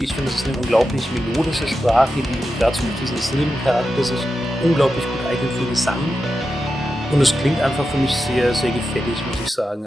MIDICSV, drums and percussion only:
0, 0, Header, 1, 2, 480
1, 0, Start_track
1, 0, Tempo, 359928
1, 856, Time_signature, 4, 2, 24, 8
1, 6141, Tempo, 364742
1, 12575, End_track
2, 0, Start_track
2, 0, Title_t, "Drums"
2, 8, Note_on_c, 9, 36, 72
2, 130, Note_off_c, 9, 36, 0
2, 130, Note_on_c, 9, 36, 76
2, 248, Note_off_c, 9, 36, 0
2, 248, Note_on_c, 9, 36, 81
2, 355, Note_on_c, 9, 46, 51
2, 363, Note_on_c, 9, 38, 100
2, 381, Note_off_c, 9, 36, 0
2, 489, Note_off_c, 9, 46, 0
2, 497, Note_off_c, 9, 38, 0
2, 604, Note_on_c, 9, 36, 77
2, 722, Note_off_c, 9, 36, 0
2, 722, Note_on_c, 9, 36, 94
2, 839, Note_on_c, 9, 46, 62
2, 843, Note_off_c, 9, 36, 0
2, 843, Note_on_c, 9, 36, 105
2, 972, Note_off_c, 9, 46, 0
2, 977, Note_off_c, 9, 36, 0
2, 1081, Note_on_c, 9, 36, 82
2, 1198, Note_off_c, 9, 36, 0
2, 1198, Note_on_c, 9, 36, 76
2, 1303, Note_on_c, 9, 46, 59
2, 1311, Note_on_c, 9, 38, 119
2, 1331, Note_off_c, 9, 36, 0
2, 1436, Note_off_c, 9, 46, 0
2, 1444, Note_off_c, 9, 38, 0
2, 1559, Note_on_c, 9, 36, 82
2, 1692, Note_off_c, 9, 36, 0
2, 1791, Note_on_c, 9, 46, 57
2, 1799, Note_on_c, 9, 36, 116
2, 1923, Note_off_c, 9, 36, 0
2, 1923, Note_on_c, 9, 36, 83
2, 1924, Note_off_c, 9, 46, 0
2, 2044, Note_off_c, 9, 36, 0
2, 2044, Note_on_c, 9, 36, 84
2, 2160, Note_off_c, 9, 36, 0
2, 2160, Note_on_c, 9, 36, 81
2, 2281, Note_on_c, 9, 46, 51
2, 2289, Note_on_c, 9, 38, 101
2, 2294, Note_off_c, 9, 36, 0
2, 2415, Note_off_c, 9, 46, 0
2, 2423, Note_off_c, 9, 38, 0
2, 2519, Note_on_c, 9, 36, 98
2, 2652, Note_off_c, 9, 36, 0
2, 2756, Note_on_c, 9, 46, 66
2, 2889, Note_off_c, 9, 46, 0
2, 2996, Note_on_c, 9, 36, 83
2, 3114, Note_off_c, 9, 36, 0
2, 3114, Note_on_c, 9, 36, 85
2, 3227, Note_on_c, 9, 46, 69
2, 3235, Note_on_c, 9, 38, 117
2, 3248, Note_off_c, 9, 36, 0
2, 3360, Note_off_c, 9, 46, 0
2, 3368, Note_off_c, 9, 38, 0
2, 3479, Note_on_c, 9, 36, 85
2, 3612, Note_off_c, 9, 36, 0
2, 3717, Note_on_c, 9, 36, 102
2, 3722, Note_on_c, 9, 38, 64
2, 3851, Note_off_c, 9, 36, 0
2, 3856, Note_off_c, 9, 38, 0
2, 4214, Note_on_c, 9, 38, 86
2, 4348, Note_off_c, 9, 38, 0
2, 4438, Note_on_c, 9, 43, 77
2, 4572, Note_off_c, 9, 43, 0
2, 12363, Note_on_c, 9, 49, 117
2, 12364, Note_on_c, 9, 36, 123
2, 12495, Note_off_c, 9, 36, 0
2, 12495, Note_off_c, 9, 49, 0
2, 12575, End_track
0, 0, End_of_file